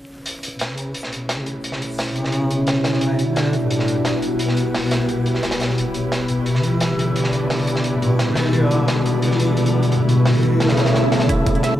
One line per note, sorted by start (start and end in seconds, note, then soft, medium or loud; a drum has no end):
0.26 11.75 B3 medium
0.26 11.75 E4 medium
0.26 11.75 G4 medium
0.26 5.75 E5 medium
0.26 closed hi-hat medium
0.43 closed hi-hat medium
0.56 11.75 B4 medium
0.56 closed hi-hat medium
0.61 snare loud
0.77 closed hi-hat medium
0.94 closed hi-hat medium
0.98 10.65 G4 medium
1.03 snare soft
1.13 closed hi-hat medium
1.29 snare loud
1.29 closed hi-hat medium
1.46 closed hi-hat medium
1.64 closed hi-hat medium
1.72 snare medium
1.82 closed hi-hat medium
1.98 snare loud
1.98 open hi-hat medium
2.16 closed hi-hat medium
2.25 snare medium
2.32 closed hi-hat medium
2.50 closed hi-hat medium
2.67 snare loud
2.67 closed hi-hat medium
2.84 snare medium
2.84 closed hi-hat medium
2.93 snare soft
3.01 closed hi-hat medium
3.19 closed hi-hat medium
3.36 snare loud
3.36 closed hi-hat medium
3.53 closed hi-hat medium
3.71 closed hi-hat medium
3.79 snare soft
3.88 closed hi-hat medium
4.05 snare loud
4.05 closed hi-hat medium
4.22 closed hi-hat medium
4.39 closed hi-hat medium
4.48 snare medium
4.57 closed hi-hat medium
4.74 snare loud
4.74 open hi-hat medium
4.91 snare loud
4.91 closed hi-hat medium
5.09 closed hi-hat medium
5.26 closed hi-hat medium
5.34 snare soft
5.43 snare medium
5.43 closed hi-hat medium
5.51 snare loud
5.51 closed hi-hat medium
5.60 snare medium
5.60 closed hi-hat medium
5.69 snare medium
5.77 11.27 F#5 medium
5.77 closed hi-hat medium
5.94 closed hi-hat medium
6.12 snare loud
6.12 closed hi-hat medium
6.28 closed hi-hat medium
6.46 closed hi-hat medium
6.55 snare soft
6.63 closed hi-hat medium
6.80 snare loud
6.80 closed hi-hat medium
6.99 closed hi-hat medium
7.16 closed hi-hat medium
7.24 snare soft
7.33 closed hi-hat medium
7.50 snare loud
7.50 open hi-hat medium
7.67 closed hi-hat medium
7.76 snare medium
7.84 closed hi-hat medium
8.02 closed hi-hat medium
8.19 snare loud
8.19 closed hi-hat medium
8.35 snare loud
8.35 closed hi-hat medium
8.45 snare soft
8.53 closed hi-hat medium
8.71 closed hi-hat medium
8.88 snare loud
8.88 closed hi-hat medium
9.06 closed hi-hat medium
9.22 closed hi-hat medium
9.31 snare soft
9.40 closed hi-hat medium
9.57 closed hi-hat medium
9.66 closed hi-hat medium
9.83 closed hi-hat medium
9.92 closed hi-hat medium
10.09 closed hi-hat medium
10.26 snare loud
10.26 open hi-hat medium
10.43 closed hi-hat medium
10.55 11.75 A5 medium
10.60 snare loud
10.60 closed hi-hat medium
10.60 swell medium
10.68 snare loud
10.68 closed hi-hat medium
10.77 snare loud
10.77 closed hi-hat medium
10.86 snare loud
10.86 closed hi-hat medium
10.94 snare loud
10.94 closed hi-hat medium
11.12 snare loud
11.12 closed hi-hat medium
11.20 snare loud
11.20 closed hi-hat medium
11.29 11.42 E4 loud
11.29 11.75 D5 medium
11.29 kick loud
11.29 closed hi-hat medium
11.46 11.60 E4 medium
11.46 kick loud
11.46 closed hi-hat medium
11.55 closed hi-hat soft
11.63 11.69 E5 medium
11.63 snare loud
11.63 closed hi-hat medium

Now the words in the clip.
The most beautiful sound I ever heard. Maria, Maria,